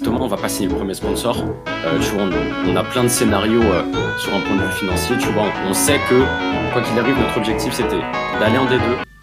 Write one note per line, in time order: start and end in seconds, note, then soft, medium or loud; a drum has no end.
0.05 0.24 E1 medium
0.05 0.67 E2 medium
0.24 muted upright bass stroke medium
0.37 0.56 A1 medium
0.37 0.56 E3 loud
0.37 0.57 G#3 medium
0.37 0.57 C#4 loud
0.37 0.56 E4 loud
0.57 0.68 B1 loud
0.57 0.70 C#4 medium
0.57 0.69 E4 medium
0.69 0.88 C#2 loud
0.69 1.32 B2 medium
0.89 muted upright bass stroke medium
1.01 1.21 B1 loud
1.01 1.32 E3 medium
1.01 1.33 G#3 medium
1.01 1.33 C#4 medium
1.01 1.33 E4 medium
1.22 muted upright bass stroke medium
1.34 1.53 E1 medium
1.34 1.96 E2 loud
1.54 muted upright bass stroke medium
1.66 1.86 A1 medium
1.66 1.86 E3 medium
1.66 1.86 G#3 loud
1.66 1.87 C#4 loud
1.66 1.86 E4 loud
1.66 1.85 E4 loud
1.86 1.98 B1 medium
1.86 2.00 C#4 medium
1.86 1.99 C#4 medium
1.86 1.98 E4 medium
1.99 2.18 C#2 medium
1.99 2.61 B2 medium
1.99 2.17 E4 medium
2.18 2.30 C#4 medium
2.18 muted upright bass stroke medium
2.31 2.51 B1 medium
2.31 2.51 E3 medium
2.31 2.51 G#3 medium
2.31 2.51 C#4 medium
2.31 2.52 E4 loud
2.31 2.51 E4 medium
2.51 2.64 C#4 loud
2.51 2.65 C#4 medium
2.51 2.63 E4 medium
2.51 muted upright bass stroke medium
2.63 2.83 A1 loud
2.63 3.26 A2 medium
2.63 2.83 E4 loud
2.83 2.98 C#4 medium
2.83 muted upright bass stroke medium
2.96 3.15 C#2 loud
2.96 3.15 E3 medium
2.96 3.16 A3 loud
2.96 3.16 C#4 medium
2.96 3.16 E4 loud
2.96 3.14 F#4 loud
3.16 3.28 E2 medium
3.16 3.30 C#4 medium
3.16 3.29 C#4 soft
3.16 3.28 F#4 medium
3.28 3.90 E2 medium
3.28 3.47 F#2 medium
3.28 3.50 E4 medium
3.48 3.60 C#4 medium
3.48 muted upright bass stroke medium
3.60 3.80 E2 medium
3.60 3.80 E3 medium
3.60 3.80 A3 medium
3.60 3.80 C#4 medium
3.60 3.80 E4 medium
3.60 3.78 F#4 medium
3.79 3.93 C#4 medium
3.79 3.92 F#4 medium
3.79 muted upright bass stroke medium
3.92 4.12 A1 medium
3.92 4.55 A2 medium
3.92 4.26 B4 loud
4.23 4.44 C#2 medium
4.23 4.44 E3 loud
4.23 4.44 A3 loud
4.23 4.45 C#4 loud
4.23 4.43 F#4 loud
4.23 4.44 A#4 loud
4.44 4.57 E2 loud
4.44 4.58 C#4 medium
4.44 4.57 F#4 medium
4.44 4.59 A4 loud
4.57 5.20 E2 medium
4.57 4.77 F#2 medium
4.57 4.80 B4 loud
4.78 4.92 A#4 loud
4.78 muted upright bass stroke medium
4.89 5.09 E2 medium
4.89 5.09 E3 medium
4.89 5.10 A3 medium
4.89 5.10 C#4 medium
4.89 5.08 F#4 medium
4.89 5.10 A4 loud
5.09 5.23 C#4 soft
5.09 5.21 F#4 medium
5.09 5.22 G4 loud
5.09 muted upright bass stroke medium
5.22 5.42 A1 loud
5.22 5.85 A2 medium
5.22 5.41 A2 medium
5.22 5.41 E3 loud
5.22 5.42 E4 medium
5.43 5.53 A2 medium
5.43 5.54 E3 medium
5.43 5.55 E4 loud
5.54 5.74 C#2 loud
5.54 5.73 A2 medium
5.54 5.74 E3 loud
5.54 5.73 F#3 medium
5.54 5.74 A3 loud
5.54 5.75 C#4 medium
5.54 5.73 F#4 loud
5.74 5.87 E2 medium
5.74 5.85 A2 medium
5.74 5.86 F#3 medium
5.74 5.88 C#4 medium
5.74 5.86 F#4 medium
5.87 6.49 E2 medium
5.87 6.06 F#2 medium
5.87 6.05 A2 medium
5.87 6.05 G3 medium
5.87 6.22 C#5 loud
6.06 6.18 A2 medium
6.06 6.18 G3 medium
6.06 muted upright bass stroke medium
6.19 6.39 E2 loud
6.19 6.38 A2 medium
6.19 6.38 E3 medium
6.19 6.38 F#3 loud
6.19 6.39 A3 medium
6.19 6.39 C#4 medium
6.19 6.38 F#4 medium
6.19 6.41 B4 loud
6.39 6.51 A2 medium
6.39 6.51 F#3 medium
6.39 6.52 C#4 medium
6.39 6.51 F#4 medium
6.39 6.53 A#4 loud
6.39 muted upright bass stroke medium
6.51 6.71 E1 loud
6.51 7.14 E2 medium
6.51 6.70 E2 medium
6.51 6.70 B2 medium
6.51 6.73 A4 loud
6.72 6.82 E2 medium
6.72 6.83 B2 medium
6.72 6.85 F#4 loud
6.72 muted upright bass stroke medium
6.84 7.03 A1 medium
6.84 7.02 E2 medium
6.84 7.02 C#3 loud
6.84 7.03 E3 loud
6.84 7.04 G#3 loud
6.84 7.04 C#4 loud
6.84 7.02 E4 loud
6.84 7.03 G#4 loud
7.04 7.16 B1 medium
7.04 7.15 E2 medium
7.04 7.15 C#3 medium
7.04 7.17 C#4 soft
7.04 7.16 E4 medium
7.04 7.17 F#4 loud
7.16 7.35 C#2 loud
7.16 7.34 E2 medium
7.16 7.48 G#2 medium
7.16 7.35 D3 loud
7.16 7.36 E4 loud
7.37 7.48 E2 medium
7.37 7.48 D3 medium
7.48 7.68 B1 medium
7.48 7.67 E2 medium
7.48 7.80 A2 medium
7.48 7.67 C#3 medium
7.68 7.80 E2 medium
7.68 7.80 C#3 medium
7.68 muted upright bass stroke medium
7.81 8.00 B1 loud
7.81 8.43 B2 loud
7.81 7.99 B2 medium
7.81 8.00 F#3 medium
8.01 8.12 B2 medium
8.01 8.12 F#3 medium
8.01 muted upright bass stroke medium
8.13 8.32 E2 loud
8.13 8.31 B2 medium
8.13 8.32 D#3 medium
8.13 8.31 G#3 loud
8.13 8.33 G#3 loud
8.13 8.33 B3 medium
8.13 8.31 F#4 loud
8.13 8.35 C#5 loud
8.33 8.45 F#2 loud
8.33 8.44 B2 medium
8.33 8.45 G#3 medium
8.33 8.46 B3 medium
8.33 8.45 F#4 medium
8.33 8.48 B4 loud
8.45 9.04 F#2 medium
8.45 8.65 G#2 medium
8.45 8.63 B2 medium
8.45 8.64 A3 loud
8.45 8.66 C#5 loud
8.65 8.77 B2 medium
8.65 8.77 A3 medium
8.65 8.78 B4 loud
8.65 muted upright bass stroke medium
8.77 8.97 F#2 loud
8.77 8.96 B2 medium
8.77 8.97 D#3 medium
8.77 8.96 G#3 medium
8.77 8.97 G#3 medium
8.77 8.98 B3 medium
8.77 8.96 F#4 medium
8.77 9.00 G#4 loud
8.97 9.04 B2 medium
8.97 9.04 G#3 medium
8.97 9.04 B3 medium
8.97 9.04 F#4 medium
8.97 9.04 F#4 loud
8.97 muted upright bass stroke medium